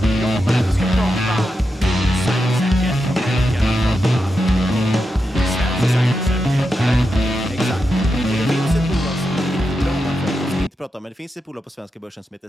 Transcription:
0.03 distorted electric guitar A2, kick, open hi-hat
0.27 open hi-hat
0.37 distorted electric guitar F#2
0.47 distorted electric guitar B2, snare, open hi-hat
0.58 distorted electric guitar F#2
0.71 kick, open hi-hat
0.80 distorted electric guitar F#2
0.93 kick, open hi-hat
1.14 distorted electric guitar A2, open hi-hat
1.38 snare, open hi-hat
1.59 kick, open hi-hat
1.81 distorted electric guitar F#2, kick, crash
1.94 snare
2.05 kick, open hi-hat
2.26 distorted electric guitar B2, snare, open hi-hat
2.50 open hi-hat
2.60 distorted electric guitar F#3
2.72 kick, open hi-hat
2.91 distorted electric guitar C#3, open hi-hat
3.05 muted distorted electric guitar stroke
3.16 snare, open hi-hat
3.26 distorted electric guitar B2
3.38 kick, open hi-hat
3.49 distorted electric guitar F#2
3.59 distorted electric guitar A2, kick, open hi-hat
3.82 kick, open hi-hat
3.92 distorted electric guitar F#2
4.03 distorted electric guitar B2, snare, open hi-hat
4.15 distorted electric guitar F#2
4.26 open hi-hat
4.38 distorted electric guitar F#2
4.48 kick, open hi-hat
4.70 distorted electric guitar A2, open hi-hat
4.93 snare, open hi-hat
5.16 kick, open hi-hat
5.35 distorted electric guitar F#2, kick, crash
5.51 snare
5.60 kick, open hi-hat
5.79 distorted electric guitar B2, snare, open hi-hat
6.05 open hi-hat
6.12 distorted electric guitar F#3
6.27 kick, open hi-hat
6.46 distorted electric guitar C#3
6.50 open hi-hat
6.59 muted distorted electric guitar stroke
6.71 snare, open hi-hat
6.80 distorted electric guitar B2, snare
6.93 kick, open hi-hat
7.02 distorted electric guitar F#2
7.12 distorted electric guitar A2, kick
7.16 open hi-hat
7.38 open hi-hat
7.45 distorted electric guitar F#2
7.58 distorted electric guitar B2, snare, open hi-hat
7.70 distorted electric guitar F#2
7.82 kick, open hi-hat
7.92 distorted electric guitar F#2
8.03 distorted electric guitar E2, kick, open hi-hat
8.13 distorted electric guitar B2
8.24 distorted electric guitar A2, open hi-hat
8.46 distorted electric guitar C#3, snare, open hi-hat
8.61 snare
8.68 distorted electric guitar E3, kick, open hi-hat
8.90 distorted electric guitar F#2 C#3 F#3, kick, crash
9.15 open hi-hat
9.37 snare, open hi-hat
9.59 distorted electric guitar C#3 F#3, kick, open hi-hat
9.79 distorted electric guitar F#2 C#3 F#3, kick, open hi-hat
10.02 distorted electric guitar C#3 F#3, open hi-hat
10.27 distorted electric guitar F#2 C#3 F#3, snare, open hi-hat
10.49 distorted electric guitar C#3 F#3, snare, open hi-hat
10.60 kick

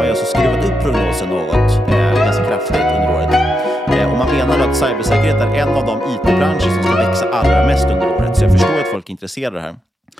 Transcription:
Already playing: ukulele D#4 F#4 A#4 C#5, resonator guitar played with a steel bar A#4 F5, vibraphone C#5
0.11 ukulele D#4 F#4 C#5
0.33 upright bass A#1, ukulele D#4 F#4 A#4 C#5, vibraphone A#4, resonator guitar played with a steel bar D#5
0.38 resonator guitar played with a steel bar F#4
0.70 ukulele D#4 F#4 C#5
0.92 ukulele D#4 F#4 A#4 C#5, vibraphone A#4, resonator guitar played with a steel bar C#5
0.97 resonator guitar played with a steel bar F#4
1.29 ukulele D#4 F#4 C#5
1.52 upright bass G#1, ukulele D#4 F#4 G#4 B4
1.87 upright bass G#1, ukulele D#4 F#4 B4, resonator guitar played with a steel bar F#4, vibraphone B4
1.92 resonator guitar played with a steel bar D#5
2.11 ukulele D#4 F#4 G#4 B4, vibraphone B4
2.15 resonator guitar played with a steel bar G#4 F5
2.47 ukulele D#4 F#4 B4
2.70 upright bass D#2, ukulele D#4 F#4 G#4 B4, resonator guitar played with a steel bar B4, vibraphone D#5
2.74 resonator guitar played with a steel bar F#5
3.06 ukulele D#4 F#4 B4
3.28 ukulele D#4 F#4 G#4 B4, resonator guitar played with a steel bar B4, vibraphone D#5
3.33 resonator guitar played with a steel bar G#5
3.64 ukulele D#4 F#4 B4
3.87 upright bass C#2, ukulele C#4 F4 G#4 B4, resonator guitar played with a steel bar G#4, vibraphone B4
3.92 resonator guitar played with a steel bar D#5
4.23 upright bass C#2, ukulele C#4 F4 B4, vibraphone A#4
4.27 resonator guitar played with a steel bar F4 C#5
4.47 ukulele C#4 F4 G#4 B4, vibraphone G#4
4.51 resonator guitar played with a steel bar F4 C#5
4.82 ukulele C#4 F4 B4
4.98 resonator guitar played with a steel bar B4
5.04 upright bass G#1, ukulele C#4 F4 G#4 B4
5.09 resonator guitar played with a steel bar G#4 F5, vibraphone C#5
5.41 ukulele C#4 F4 B4
5.65 ukulele C#4 F4 G#4 B4
6.00 ukulele C#4 F4 B4
6.24 upright bass F#2, ukulele F4 F#4 A#4 C#5, resonator guitar played with a steel bar F#4 D#5, vibraphone A#4
6.59 upright bass F#2, ukulele F4 F#4 C#5, resonator guitar played with a steel bar F4 C#5, vibraphone A#4
6.83 ukulele F4 F#4 A#4 C#5, resonator guitar played with a steel bar A#4 F5, vibraphone C#5
7.19 ukulele F4 F#4 C#5
7.42 upright bass C#2, ukulele F4 F#4 A#4 C#5, resonator guitar played with a steel bar A#4 F#5, vibraphone C#5
7.77 ukulele F4 F#4 C#5
8.00 ukulele F4 F#4 A#4 C#5
8.18 upright bass A#2
8.36 upright bass G#2, ukulele F4 F#4 C#5
8.48 upright bass F#2
8.58 ukulele F4 F#4 A#4 C#5, vibraphone A#4, resonator guitar played with a steel bar C#5
8.63 resonator guitar played with a steel bar F4

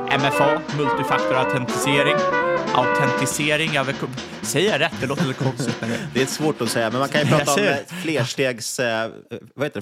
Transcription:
Already playing: upright bass B1
0.08 tenor saxophone B3, trumpet G#4
0.18 tenor saxophone D4, trumpet A4, snare, hi-hat pedal
0.32 tenor saxophone D4, trumpet B4
0.43 upright bass C2, tenor saxophone D#4, trumpet A#4, brush sweep, kick
0.68 snare, hi-hat pedal
0.83 tenor saxophone D4, trumpet A#4
0.93 upright bass F2, tenor saxophone C4, trumpet A4, brush sweep, kick
1.08 tenor saxophone D4, trumpet B4
1.18 tenor saxophone D#4, trumpet C5, snare, hi-hat pedal
1.33 tenor saxophone C4, trumpet A#4, snare
1.43 upright bass G2, tenor saxophone D4, trumpet B4, brush sweep, kick
1.57 tenor saxophone F#3, trumpet D4
1.68 tenor saxophone A3, trumpet F#4, snare, hi-hat pedal
1.75 upright bass F#2
1.82 upright bass D2, tenor saxophone C4, trumpet A4
1.92 upright bass D2, tenor saxophone D4, trumpet B4, brush sweep, kick
2.07 tenor saxophone F#4, trumpet D5
2.17 tenor saxophone F#4, trumpet C#5, snare, hi-hat pedal
2.31 tenor saxophone D4, trumpet B4, snare
2.41 upright bass D2, tenor saxophone F4, trumpet C5, brush sweep, kick
2.56 tenor saxophone G3, trumpet E4, snare
2.66 tenor saxophone C4, trumpet A4, snare, hi-hat pedal
2.80 tenor saxophone D4, trumpet B4, snare
2.92 upright bass G1
3.06 snare
3.17 snare, hi-hat pedal
3.31 kick, crash
3.41 upright bass C2, brush sweep, kick, snare
3.66 upright bass B1, kick, snare, hi-hat pedal
3.82 snare
3.92 upright bass D2, brush sweep, kick, snare
4.17 upright bass E2, kick, snare, hi-hat pedal
4.32 snare
4.42 upright bass A2, brush sweep, kick, snare
4.67 upright bass F#2, kick, snare, hi-hat pedal
4.82 muted upright bass stroke
4.92 upright bass G2, brush sweep, kick, snare
5.17 upright bass C3, kick, snare, hi-hat pedal
5.32 snare
5.42 upright bass B2, brush sweep, kick, snare
5.67 upright bass F#2, kick, snare, hi-hat pedal
5.82 snare
5.92 upright bass D2, brush sweep, kick, snare
6.16 upright bass A1, kick, snare, hi-hat pedal
6.31 muted upright bass stroke, snare
6.41 upright bass G#1, brush sweep, kick, snare
6.56 muted upright bass stroke
6.65 upright bass F#1, kick, snare, hi-hat pedal
6.80 muted upright bass stroke, snare
6.90 upright bass A#1, brush sweep, kick, snare
7.16 upright bass G#1, kick, snare, hi-hat pedal
7.30 upright bass G1, kick, snare, crash

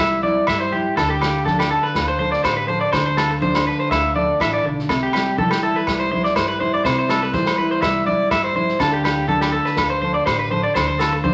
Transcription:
Already playing: clean electric guitar E3 E4 E5
0.00 upright bass C2, clean electric guitar G3
0.23 clean electric guitar E4 D5, muted conga, high conga
0.47 upright bass G2, clean electric guitar G4 E5, kick, snare, low agogo
0.60 clean electric guitar C5
0.72 clean electric guitar E4 G4, high conga
0.97 upright bass D2, clean electric guitar D3 A4, kick, snare, low agogo
1.10 clean electric guitar G4
1.21 clean electric guitar F4 G4, snare, low agogo
1.45 clean electric guitar D4 A4, kick, snare, high conga
1.59 clean electric guitar G4, snare, low agogo
1.71 clean electric guitar A4
1.83 clean electric guitar B4
1.95 upright bass D2, clean electric guitar F4, kick, snare, muted conga, low agogo
2.08 clean electric guitar C5
2.19 clean electric guitar A4 C5, muted conga, high conga
2.32 clean electric guitar D5, snare
2.44 upright bass A1, clean electric guitar G4 C5, kick, snare, low agogo
2.57 clean electric guitar B4
2.68 clean electric guitar A4 C5, high conga
2.81 clean electric guitar D5
2.92 upright bass D2, clean electric guitar D3 C5, kick, snare, low agogo
3.06 clean electric guitar C5
3.17 clean electric guitar F4 A4, snare, low agogo
3.31 muted clean electric guitar stroke
3.42 clean electric guitar D4 C5, kick, high conga
3.54 snare, low agogo
3.66 clean electric guitar A4 B4, muted conga
3.80 clean electric guitar C5
3.91 upright bass D2, clean electric guitar F4 E5, kick, snare, muted conga, low agogo
4.16 clean electric guitar A4 D5, muted conga, high conga
4.40 upright bass A1, clean electric guitar E3 E5, kick, snare, low agogo
4.53 clean electric guitar D5
4.63 upright bass B1, clean electric guitar D3, muted clean electric guitar stroke
4.79 snare
4.89 upright bass C2, clean electric guitar C3, muted clean electric guitar stroke, kick, snare, muted conga, low agogo
5.03 clean electric guitar G4
5.13 clean electric guitar G3 G4, snare, low agogo
5.38 clean electric guitar E3 A4, kick, high conga
5.51 clean electric guitar G4, snare, low agogo
5.63 clean electric guitar E4 A4, muted conga
5.76 clean electric guitar B4
5.87 upright bass C2, clean electric guitar G3, kick, snare, low agogo
6.00 clean electric guitar C5
6.12 clean electric guitar E4 C5, muted conga, high conga
6.24 clean electric guitar D5, snare
6.36 upright bass G2, clean electric guitar G4 C5, kick, snare, low agogo
6.48 clean electric guitar B4
6.60 clean electric guitar E4 C5, high conga
6.74 clean electric guitar D5
6.84 upright bass C2, clean electric guitar C3 C5, kick, snare, muted conga, low agogo
6.99 clean electric guitar C5
7.09 clean electric guitar G3 A4, snare, low agogo
7.22 clean electric guitar B4
7.33 clean electric guitar E3 C5, kick, snare, high conga
7.46 snare, low agogo
7.58 clean electric guitar E4 B4, muted conga
7.71 clean electric guitar C5
7.82 upright bass C2, clean electric guitar G3 E5, kick, snare, low agogo
8.06 clean electric guitar E4 D5, muted conga, high conga
8.31 upright bass G2, clean electric guitar G4 E5, kick, snare, low agogo
8.44 clean electric guitar C5
8.56 clean electric guitar E4 C5, high conga
8.69 snare
8.80 upright bass D2, clean electric guitar D3 D4 F4 A4, kick, snare, low agogo
8.93 clean electric guitar G4
9.04 clean electric guitar F4 G4, snare, low agogo
9.28 clean electric guitar D4 A4, kick, high conga
9.41 clean electric guitar G4, snare, low agogo
9.52 clean electric guitar A4, muted conga
9.65 clean electric guitar B4, snare
9.76 upright bass D2, clean electric guitar F4, kick, snare, muted conga, low agogo
9.90 clean electric guitar C5
10.02 clean electric guitar A4 C5, muted conga, high conga
10.14 clean electric guitar D5
10.26 upright bass A1, clean electric guitar G4 C5, kick, snare, low agogo
10.39 clean electric guitar B4
10.51 clean electric guitar A4 C5, high conga
10.63 clean electric guitar D5
10.75 upright bass D2, clean electric guitar D3 C5, kick, snare, muted conga, low agogo
10.88 clean electric guitar C5
10.99 clean electric guitar F4 A4, snare, low agogo
11.13 muted clean electric guitar stroke
11.24 clean electric guitar D4 C5, kick, high conga

